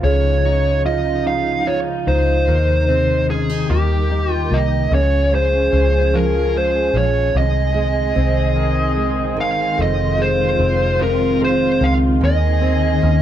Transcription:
Already playing: F4 C5
0.03 C#2 C#3 F3 G#3 D#4 C#5
0.45 D#4
0.85 F4 D#5
1.26 D#4 F5
1.67 F4 C#5
2.07 C#2 D#4 C5
2.48 D#2 C3 D#3 G#3
2.88 C4
3.30 C#4 G#4
3.49 D#4
3.69 D#2 D#3 G3 A#3 G4
4.10 D#4
4.33 F4
4.51 C2 A#3 D#5
4.90 C#2 C#3 F3 G#3 C#4 G#4
4.94 C#5
5.32 G#3 C5
5.72 C#2 C#4
6.14 F3 A#4
6.54 G#3 C5
6.94 A#1 F3 C#5
7.34 C2 C3 D#3 C4 G#4 D#5
7.74 G#3
8.15 C2 C4
8.55 D#3
8.96 G#3
9.37 G1 D#3
9.41 F5
9.77 F1 F2 F4
9.82 D#5
10.18 G#3
10.22 C5
10.59 F1 C4
10.99 C3 A#4
11.40 G#3
11.44 C5
11.80 C#2 D#3 F5
12.21 D#2 D#3 C4 G#4 D#5
12.61 C4
13.02 D#2 C#4

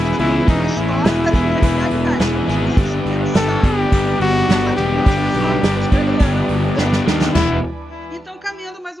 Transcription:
Already playing: E1 E2 B2 E3 B3 E4 G#4 B4 E5 G#5 E6
0.19 C#2 E2 B2 E3 B3 E4 G#4, open hi-hat
0.48 E1 E2 B2 E3 B3 D#4 E4 G#4, kick, open hi-hat
0.77 A1 E4, open hi-hat
1.05 E1 E2 B2 E3 B3 E4 G#4, snare, open hi-hat
1.33 E1 E2 B2 E3 B3 E4 G#4, kick, open hi-hat
1.62 E1 E2 B2 E3 B3 E4 G#4, kick, open hi-hat
1.91 E1, open hi-hat
2.20 E1 E2 B2 E3 B3 E4 G#4, snare, open hi-hat
2.48 G#1 E2 B2 E3 B3 E4 G#4, open hi-hat
2.77 G1 G2 D3 G3 B3 D4 G4 D5 D6, kick, open hi-hat
3.06 G1, open hi-hat
3.35 G1 G2 D3 G3 B3 D4 G4 A4, snare, open hi-hat
3.63 G1 G2 D3 G3 B3 D4 G4, kick, open hi-hat
3.92 G1 G2 D3 G3 B3 D4 G4, kick, open hi-hat
4.20 G1 F#4, open hi-hat
4.49 G1 G2 D3 G3 B3 D4 G4, snare, open hi-hat
4.76 E1 G2 D3 G3 B3 D4 G4, open hi-hat
5.06 G1 G2 D3 G3 B3 D4 G4 A5, kick, open hi-hat
5.35 B1, open hi-hat
5.63 G1 G2 D3 G3 B3 D4 G4, snare, open hi-hat
5.92 G1 G2 D3 G3 B3 D4 G4, kick, open hi-hat
6.20 G1 G2 D3 G3 B3 D4 G4, kick, open hi-hat
6.49 G1, open hi-hat
6.77 G1 G2 D3 G3 B3 D4 G4, snare
6.93 snare
7.06 D#2 G2 D3 G3 B3 D4 G4, snare
7.21 snare
7.33 E1 E3 G#3 B3 E4 B4 G#5 B5, snare, floor tom, crash

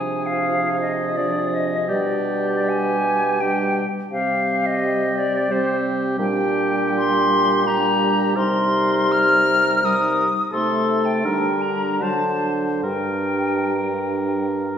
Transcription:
Already playing: C3 F3 D4 G#4 G#5
0.26 F5
0.81 D#5
1.17 F3 D4 G#4 D5
1.53 D#5
1.89 B2 G3 D4 G4 D5
2.69 G#5
3.40 G3 D4 G4 G5
4.11 C3 G3 C4 G4 F5
4.66 D#5
5.18 D5
5.50 G3 C4 G4 C5
6.18 A#2 G3 D4 G4 G5
6.96 C6
7.65 G3 D4 G4 A#5
8.35 C3 G3 D#4 A#4 C6
9.12 F6
9.82 G3 D#4 A#4 D#6
10.52 C3 A3 D#4 A4 C6
11.05 G5
11.25 D3 G3 D4 A#4
11.62 A#5
12.00 D3 F#3 D4 C5 A5
12.83 G2 G3 D4 A#4 G5

